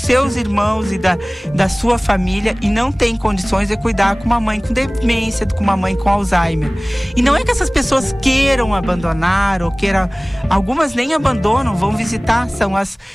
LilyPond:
<<
  \new Staff \with { instrumentName = "Violin section" } { \time 4/4 \key d \minor \tempo 4 = 150 r1 | r1 | r1 | r1 |
r1 | r1 | r1 | e''2 r2 | }
  \new Staff \with { instrumentName = "Grand piano" } { \time 4/4 \key d \minor d''8 bes'8. c''8 bes'16 a'8. bes'16 c''8 d''8 | g''8 f''8. g''8 g''16 r8 f''4. | g''8 e''8. f''8 e''16 d''4. c''8 | a'8 bes'8. c''8 c''16 r8 bes'4. |
a'8 a'8. c''8 bes'16 a'8. bes'16 c''8 d''8 | g''8 f''8. g''8 g''16 r8 f''4. | g''8 e''8. f''8 e''16 d''4. c''8 | d''8 e''8. f''8 f''16 r8 e''4. | }
  \new Staff \with { instrumentName = "Harp" } { \time 4/4 \key d \minor r1 | r1 | r1 | <c' e' c'' e''>1~ |
<c' e' c'' e''>1 | <g g' bes' d''>1~ | <g g' bes' d''>1 | <d f f' d''>1 | }
  \new Staff \with { instrumentName = "French horn section" } { \clef bass \time 4/4 \key d \minor r1 | r1 | r1 | r1 |
r1 | r1 | r1 | <d f f'>1 | }
  \new Staff \with { instrumentName = "808-style bass" } { \clef bass \time 4/4 \key d \minor d,8 a,16 d,8. d,4 d,8 r8 d8 | g,,8. g,,16 g,,8 g,,4 g,,8 g,16 g,,8. | g,,8. g,,8 d16 g,,4 g,,8. d,16 g,,8 | a,,8. a,,16 a,,8 e,4 a,,8. a,,8. |
a,,8 e,16 a,,8. a,,4 a,,8 r8 a,8 | g,,8. g,,16 g,,8 g,,4 g,,8 g,16 g,,8. | g,,8. g,,8 d16 g,,8 r2 | d,8. d,16 d,8 a,4 d,4. | }
  \new DrumStaff \with { instrumentName = "Drums" } \drummode { \time 4/4 hh8 <hc hh sn>8 hh8 hh8 <hc hh sn>8 hh8 hh16 hh16 <hh hho>32 hh32 hh32 hh32 | hh8 hh32 hh32 hh32 hh32 hh8 hh32 hh32 hh32 hh32 <hc hh sn>4 \tuplet 3/2 { hh16 hh16 hh16 hh16 r16 r16 } | hh8 <hc hh sn>16 ss16 hh8 hh8 <hc hh sn>32 hh32 hh32 hh32 hh8 hh16 ss16 hh32 hh32 hh32 hh32 | hh8 hh32 hh32 hh32 hh32 hh8 hh32 hh32 hh32 hh32 <hc sn>4 \tuplet 3/2 { hh16 hh16 hh16 hh16 r16 r16 } |
hh8 <hc hh sn>8 hh8 hh8 <hc hh sn>8 hh8 hh16 hh16 <hh hho>32 hh32 hh32 hh32 | hh8 hh32 hh32 hh32 hh32 hh8 hh32 hh32 hh32 hh32 <hc hh sn>4 \tuplet 3/2 { hh16 hh16 hh16 hh16 r16 r16 } | hh8 <hc hh sn>16 ss16 hh8 hh8 <bd sn>4 r4 | hh8 hh32 hh32 hh32 hh32 hh8 hh8 <hc hh sn>4 hh16 ss16 hh16 hh16 | }
>>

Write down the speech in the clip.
seus irmãos e da, da sua família e não têm condições de cuidar com uma mãe com demência, com uma mãe com Alzheimer. E não é que essas pessoas queiram abandonar ou queiram. Algumas nem abandonam, vão visitar, são as